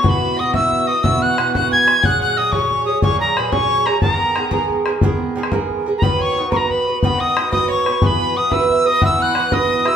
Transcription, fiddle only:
X:1
M:12/8
L:1/8
Q:3/8=120
K:Elyd
V:1 name="Fiddle"
B2 d e2 d e f2 f g2 | f f d c3 c A B c2 A | A3 A z8 | B c2 A B2 B d2 d c2 |
B3 e e d e f2 d2 e |]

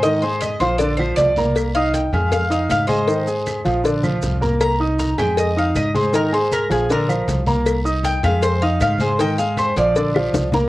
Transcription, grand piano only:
X:1
M:4/4
L:1/8
Q:1/4=157
K:Ablyd
V:1 name="Grand piano"
[E,Ee] [A,Aa]2 [F,Ff] [D,Dd] [F,Ff]2 [B,Bb]- | [B,Bb] [Eee']2 [A,Aa]2 [Eee']2 [A,Aa] | [E,Ee] [A,Aa]2 [F,Ff] [D,Dd] [F,Ff]2 [B,Bb]- | [B,Bb] [Eee']2 [A,Aa]2 [Eee']2 [A,Aa] |
[E,Ee] [A,Aa]2 [F,Ff] [D,Dd] [F,Ff]2 [B,Bb]- | [B,Bb] [Eee']2 [A,Aa]2 [Eee']2 [A,Aa] | [E,Ee] [A,Aa]2 [F,Ff] [D,Dd] [F,Ff]2 [B,Bb] |]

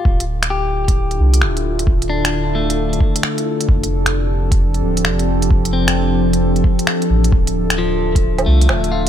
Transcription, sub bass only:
X:1
M:4/4
L:1/8
Q:"Swing 16ths" 1/4=132
K:Dm
V:1 name="Sub bass" clef=bass
D,,,4- D,,, C,, D,,,2 | D,,,4- D,,, z3 | F,,,4- F,,, D,,, F,,,2 | F,,,4- F,,, z2 A,,, |
D,,,4- D,,, C,, D,,,2 |]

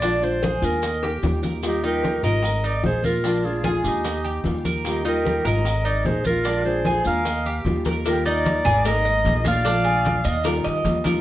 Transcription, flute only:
X:1
M:4/4
L:1/8
Q:1/4=150
K:Eb
V:1 name="Flute"
z8 | E G2 B2 B A F- | F F2 E3 z2 | E G2 B2 B A F- |
F A2 B3 z2 | G B3 B3 d- | d4- d z3 |]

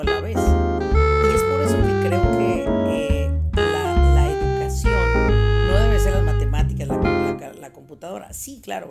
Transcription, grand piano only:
X:1
M:4/4
L:1/8
Q:"Swing" 1/4=138
K:Fm
V:1 name="Grand piano"
z [A,CEG]3 z3 [=A,B,DF] | z2 [=A,B,DF] z [_A,B,E_F] z3 | z6 z [A,CEG] | z6 z [F,,A,CEG] |
[A,CEG] z6 z |]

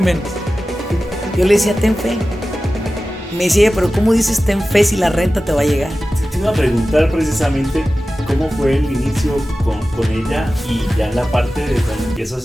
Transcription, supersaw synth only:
X:1
M:4/4
L:1/16
Q:1/4=138
K:A
V:1 name="Supersaw synth"
[df] B B B [Bg] B B [db] B B [fa] B B [Bg] B B | [Bd] F F F [ce] F F [Bg] F F [fa] F z4 | [ce] A A A [Af] A A [ca] A A [eg] A A [Af] A A | [Af] A A A [eg] A A [gb] A A [ca] A A [eg] A A |
[ce] A A A [Af] A A [ca] A A [eg] A A [Af] A A | [ca] A A A [gb] A A [ac'] A A [ac'] A A [c'e'] A A | [df] B B B [Bg] B B [db] B B [fa] B B [Bg] B B |]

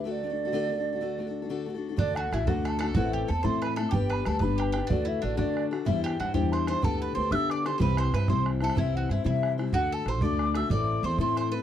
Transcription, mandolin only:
X:1
M:12/8
L:1/16
Q:3/8=124
K:Dmix
V:1 name="Mandolin"
z24 | D2 F2 E2 F2 A2 A2 F2 G2 A2 c2 B2 A2 | G2 B2 A2 B2 G2 G2 D2 E2 D2 D6 | E2 G2 F2 G2 c2 c2 A2 B2 c2 e2 d2 c3/2 c/2 |
B2 c2 B2 c2 z2 A2 E2 F2 E2 E6 | F2 A2 c2 d4 e2 d4 c2 c2 c2 B2 |]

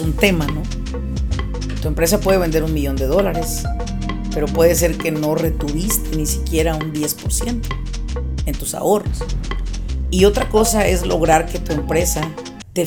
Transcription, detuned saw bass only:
X:1
M:4/4
L:1/16
Q:"Swing 16ths" 1/4=133
K:Fm
V:1 name="Detuned saw bass" clef=bass
F,,,6- F,,, C,,3 C,,2 A,,,4 | F,,,6- F,,, C,,3 E,,,6 | F,,,6- F,,, C,,3 z6 | F,,,6- F,,, C,,3 z6 |
F,,,6- F,,, C,,3 E,,,2 z4 | F,,,6- F,,, C,,3 E,,,6 | F,,,6- F,,, C,,3 z6 |]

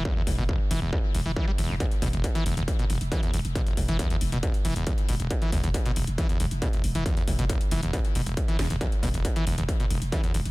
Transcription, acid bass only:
X:1
M:4/4
L:1/16
Q:1/4=137
K:Bphr
V:1 name="Acid bass" clef=bass
E,, E,, z B,, E,,, z E, E,, E,, z E,, E, E, G, E,, G,, | E,, z B,, E,,, z E, E,, E,, z B,, E,,, z E, E,, E,, z | B,, E,,, z E, E,, E,, z B,, E,,, z E, E,, E,, z B,, E,,, | z E, E,, E,, z B,, E,,, z E, E,, E,, z B,, E,,, z E, |
E,, E,, z B,, E,,, z E, E,, E,, z B,, E,,, z E, E,, E,, | E,, z B,, E,,, z E, E,, E,, z B,, E,,, z E, E,, E,, z |]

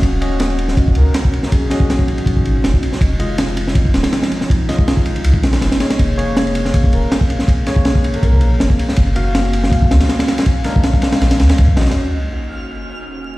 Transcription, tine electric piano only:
X:1
M:4/4
L:1/8
Q:1/4=161
K:Ebdor
V:1 name="Tine electric piano"
[DGe] [DGe]6- [DGe]- | [DGe] [DGe]6- [DGe] | z [A,Fe]6- [A,Fe]- | [A,Fe] [A,Fe]6 [B,Ad]- |
[B,Ad] [B,Ad]6- [B,Ad]- | [B,Ad] [B,Ad]6- [B,Ad] | z [B,Gf]6- [B,Gf] | z [A,=DB]6 [_DGe]- |
[DGe] z6 z |]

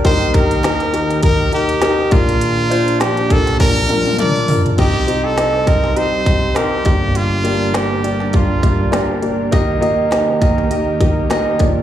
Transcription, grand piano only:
X:1
M:4/4
L:1/8
Q:"Swing 16ths" 1/4=101
K:Eblyd
V:1 name="Grand piano"
[EGB] [EGB] [EGB] [EGB] [EGB] [EGB] [EGB] [DFB]- | [DFB] [DFc] [DFG] [DFB] [DFB] [DFB] [DFB] [DFB] | [CEGe] [CEGe] [CEGe] [CEGe] [CEGe] [CEGe] [CEGB] [B,DGd]- | [B,DGd] [B,DGd] [B,DGd] [B,DGd] [B,DGd] [B,DGd] [B,DGd] [B,DGd] |
[B,EGe] [B,EGe] [B,EGe] [B,EGe] [B,EGe] [B,EGe] [B,EGe] [B,DFd] |]
V:2 name="Grand piano" clef=bass
[E,,E,]6- [E,,E,] [B,,,B,,]- | [B,,,B,,]6- [B,,,B,,] z | [C,,C,]6- [C,,C,] [G,,,G,,]- | [G,,,G,,]6- [G,,,G,,] z |
[E,,E,]6- [E,,E,] [B,,,B,,] |]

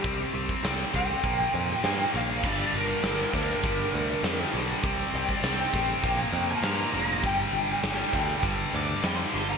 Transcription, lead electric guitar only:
X:1
M:4/4
L:1/16
Q:1/4=100
K:Gm
V:1 name="Lead electric guitar"
G2 z4 g8 f2 | d2 B12 z2 | z2 g d2 g6 b4- b | g8 z2 d'2 c' z c' b |]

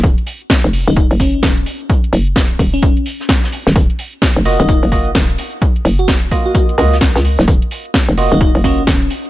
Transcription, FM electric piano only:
X:1
M:4/4
L:1/16
Q:"Swing 16ths" 1/4=129
K:Ebm
V:1 name="FM electric piano"
z6 z E z2 D4 z2 | z6 z D3 z6 | z6 z E E z6 z | z3 G z3 G G z6 z |
z6 z E E z D4 z2 |]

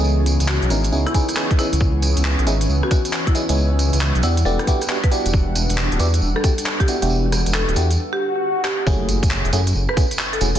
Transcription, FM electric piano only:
X:1
M:4/4
L:1/16
Q:"Swing 16ths" 1/4=136
K:E
V:1 name="FM electric piano"
[B,CDEG]6 [B,CDE^A] z [B,CDEG] z [B,CDEG] z [B,CDEG]2 [B,CDEG] z | z6 [B,CDEG] z3 [B,CDEG] z3 [B,CDEG] [B,CDEG]- | [B,CDEG]6 [B,=DEF=G] z [B,DEFG] z [B,DEFG] z [B,DEFG] z [B,DEFG]2- | [B,=DEF=G]6 [B,DEFG] z3 [B,DEFG] z3 [B,DEFG] [B,DEFG]- |
[B,=DEF=G]6 [B,DEFG] z8 z | [A,CEFG]6 [A,CEFG] z3 [A,CEFG] z3 [A,CEFG] z |]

